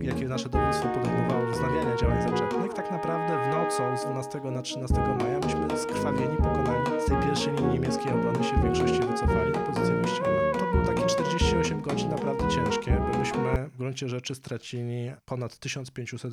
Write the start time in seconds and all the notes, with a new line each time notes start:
Already playing: E2
0.10 A#3 C#4, davul high
0.32 A#3 C#4
0.53 D#2 D#4 G#4, davul low
0.79 A#3 D#4 F#4, davul high
1.03 A#1 D#4 G#4, davul high
1.17 davul high
1.29 A#3 F#4, davul high
1.33 A#4
1.41 davul high
1.53 D#2 F#4 B4, davul high
1.80 A#3 F#4, davul high
1.84 A#4
2.03 A#1 D#4, davul low
2.08 G#4
2.28 A#3 F#4 G#4 B4, davul high
2.51 A#3 F#4 A#4, davul high
2.56 G#4 B4
2.62 F#4 A#4
2.67 F#4
2.74 D#4 G#4
3.02 B3 D#4
3.51 B3 D#4
4.00 B3 D#4
4.47 B3 D#4
4.69 B3 D#4
4.90 G#1 B3 D#4 G#4, davul low
5.16 D#4 F#4, davul high
5.21 B3
5.41 D#2 B3 D#4 G#4, davul high
5.57 davul high
5.68 B3 D#4 A#4, davul high
5.81 davul high
5.89 G#1 D#4 B4, davul high
5.93 B3
6.18 D#4 A#4, davul high
6.23 B3
6.39 D#2 D#4 G#4, davul low
6.44 B3
6.66 D#4 B4, davul high
6.70 B3
6.86 D#4 A#4, davul high
6.92 B3
7.08 A#1 A#3 C#4 G#4, davul low
7.36 A#3 C#4 A#4, davul high
7.57 E2 A#3 C#4, davul high
7.62 F#4
7.71 davul high
7.85 A#3 C#4, davul high
7.90 G#4
7.98 davul high
8.07 A#1 A#3 C#4, davul high
8.13 A#4
8.35 A#3 C#4 G#4, davul high
8.56 E2 C#4, davul low
8.60 A#3 F#4
8.80 davul high
8.84 A#3 C#4
9.02 C#4, davul high
9.06 A#3 G#4
9.25 D#2 F#3 A#4, davul low
9.29 A#3
9.54 F#3 A#3 G#4, davul high
9.75 A#1 F#3 A#3 A#4, davul high
9.91 davul high
10.04 F#3 A#3 B4, davul high
10.13 davul high
10.22 D#2 F#3 C#5, davul high
10.26 A#3
10.52 F#3 A#3 B4, davul high
10.72 A#1 F#3 A#3 A#4, davul low
10.97 F#3 A#3 C#5, davul high
11.18 A#3 B4, davul high
11.23 F#3
11.40 E2 B3 A#4, davul low
11.45 G#3
11.53 davul high
11.65 G#3, davul high
11.69 B3
11.89 B1 G#3 B3 G#4, davul high
12.03 davul high
12.17 G#3 B3 A#4, davul high
12.27 davul high
12.38 E2 G#3 B3 B4, davul high, davul low
12.54 davul high
12.65 G#3 B3 F#4, davul high
12.70 A#4
12.86 B1 G#3 B3 E4, davul low
12.90 G#4
13.12 G#3 B3, davul high
13.24 davul high
13.31 G#3 B3 F#4 A#4, davul high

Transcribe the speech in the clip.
jakie nasze dowództwo podejmowało wznawiania działań zaczepnych, tak naprawdę w nocą z 12 na 13 maja myśmy skrwawieni, pokonani z tej pierwszej linii niemieckiej obrony się w większości wycofali na pozycje wyjściowe. To był takie 48 godzin naprawdę ciężkie, bo myśmy w gruncie rzeczy stracili ponad 1500